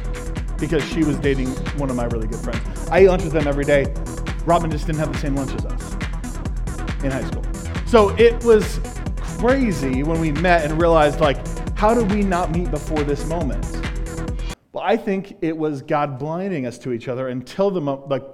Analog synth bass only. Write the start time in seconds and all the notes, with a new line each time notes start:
0.04 E1
0.15 E1
0.26 E1
0.48 E1
0.59 E1
0.70 E1
0.91 E1
1.02 E1
1.13 E1
1.35 E1
1.45 E1
1.57 E1
1.78 E1
1.89 E1
2.00 E1
2.22 E1
2.32 E1
2.44 E1
2.65 D1
2.76 D1
2.87 D1
3.09 E1
3.19 E1
3.30 E1
3.52 E1
3.63 E1
3.74 E1
3.96 E1
4.06 E1
4.17 E1
4.39 D1
4.50 D1
4.61 D1
4.83 E1
4.93 E1
5.04 E1
5.26 E1
5.37 E1
5.48 E1
5.69 E1
5.80 E1
5.91 E1
6.13 D1
6.24 D1
6.35 D1
6.56 E1
6.67 E1
6.78 E1
7.00 E1
7.11 E1
7.22 E1
7.43 E1
7.54 E1
7.65 E2
7.87 E2
7.97 E2
8.08 E2
8.30 E1
8.41 E1
8.52 E1
8.74 E1
8.84 E1
8.96 E1
9.17 E1
9.28 E1
9.39 E1
9.61 D1
9.72 D1
9.82 D1
10.04 E1
10.15 E1
10.26 E1
10.48 E1
10.58 E1
10.69 E1
10.91 E1
11.02 E1
11.13 E1
11.35 D1
11.45 D1
11.56 D1
11.78 E1
11.89 E1
12.00 E1
12.22 E1
12.32 E1
12.43 E1
12.65 E1
12.76 E1
12.87 E1
13.09 D1
13.19 D1
13.30 D1
13.52 E1
13.63 E1
13.74 E1
13.96 E1
14.06 E1
14.17 E1
14.39 E1
14.50 E1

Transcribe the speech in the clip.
because she was dating one of my really good friends. I ate lunch with them every day. Robin just didn't have the same lunch as us in high school. So it was crazy when we met and realized, like, how did we not meet before this moment? Well, I think it was God blinding us to each other until the, mo- like,